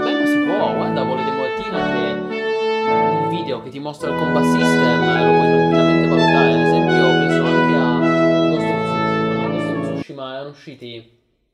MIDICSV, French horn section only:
0, 0, Header, 1, 2, 480
1, 0, Start_track
1, 0, Tempo, 572519
1, 1449, Time_signature, 4, 2, 24, 8
1, 8405, End_track
2, 0, Start_track
2, 0, Title_t, "French horn section"
2, 0, Program_c, 0, 60
2, 0, Note_on_c, 0, 62, 65
2, 351, Note_on_c, 0, 59, 69
2, 360, Note_off_c, 0, 62, 0
2, 469, Note_on_c, 0, 57, 59
2, 470, Note_off_c, 0, 59, 0
2, 929, Note_off_c, 0, 57, 0
2, 945, Note_on_c, 0, 57, 63
2, 1291, Note_off_c, 0, 57, 0
2, 1311, Note_on_c, 0, 57, 65
2, 1369, Note_off_c, 0, 57, 0
2, 1423, Note_on_c, 0, 54, 69
2, 1883, Note_off_c, 0, 54, 0
2, 1922, Note_on_c, 0, 57, 76
2, 2847, Note_off_c, 0, 57, 0
2, 3363, Note_on_c, 0, 59, 79
2, 3806, Note_off_c, 0, 59, 0
2, 3836, Note_on_c, 0, 59, 83
2, 4167, Note_off_c, 0, 59, 0
2, 4188, Note_on_c, 0, 66, 84
2, 4300, Note_off_c, 0, 66, 0
2, 4312, Note_on_c, 0, 68, 79
2, 4753, Note_off_c, 0, 68, 0
2, 4789, Note_on_c, 0, 64, 80
2, 5145, Note_on_c, 0, 69, 78
2, 5147, Note_off_c, 0, 64, 0
2, 5246, Note_on_c, 0, 68, 71
2, 5256, Note_off_c, 0, 69, 0
2, 5701, Note_off_c, 0, 68, 0
2, 5749, Note_on_c, 0, 66, 83
2, 6081, Note_off_c, 0, 66, 0
2, 6112, Note_on_c, 0, 64, 73
2, 6163, Note_off_c, 0, 64, 0
2, 6224, Note_on_c, 0, 59, 73
2, 6667, Note_off_c, 0, 59, 0
2, 6692, Note_on_c, 0, 64, 82
2, 7144, Note_off_c, 0, 64, 0
2, 7182, Note_on_c, 0, 57, 74
2, 7876, Note_off_c, 0, 57, 0
2, 7918, Note_on_c, 0, 62, 61
2, 8140, Note_off_c, 0, 62, 0
2, 8153, Note_on_c, 0, 61, 54
2, 8405, Note_off_c, 0, 61, 0
2, 8405, End_track
0, 0, End_of_file